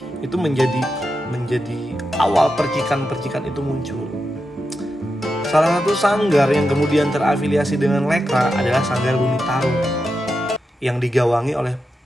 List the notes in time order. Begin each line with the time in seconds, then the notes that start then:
Already playing: D3 A3 D4 F4
0.12 A3 D4 F4
0.35 A2
0.57 A3 D4 F4 C5 A5
0.79 D3 D5 G5
1.01 A3 D4 F4 A4 F5
1.24 A#2
1.47 A#3 D4 F4
1.68 A#3 D4 F4
1.91 F2
2.13 A#3 D4 F4 G4 E5
2.35 A#2 F4 D5
2.57 A#3 D4 E4 F4 C5
2.79 A2 A4 D5
3.02 C#3 A3 E4
3.24 C#3 A3 E4
3.47 E2
3.68 A3 C#4 E4
3.90 A2
4.12 A3 C#4 E4
4.35 D3
4.56 A3 D4 F4
4.79 A3 D4 F4
5.01 A2
5.22 C3 A3 D4 F4 A4
5.44 D3 A#4
5.66 E3 A3 D4 F4 C5
5.88 C3 G3 D5
6.10 G3 C4 E4
6.32 E3 G3 C4 E4 C5
6.54 G2 C3 A4
6.61 C3 A4
6.69 C3 A4
6.75 C3 G3 C4 E4 A4
6.82 C3 A4
6.89 C3 A4
6.97 C3 A4
7.04 C3 A4
7.21 G3 C4 E4
7.42 G2
7.64 G3 A#3 D4
7.86 G3 A#3 D4
8.09 D3
8.29 D3 G3 A#3 D4 A#4
8.35 E3 C5
8.41 D3 A#4
8.51 G2 G3 C5
8.72 F3 G3 A#3 D4 D5
8.95 A2 A3 E5
9.17 E3 A3 C#4
9.39 E3 F3 A3 C#4 D5
9.61 E2 E3 C5
9.82 E3 F3 A3 C#4 D5
10.05 A2 A3 E5
10.26 E3 A3 C#4 F5
10.48 D3 A3 E5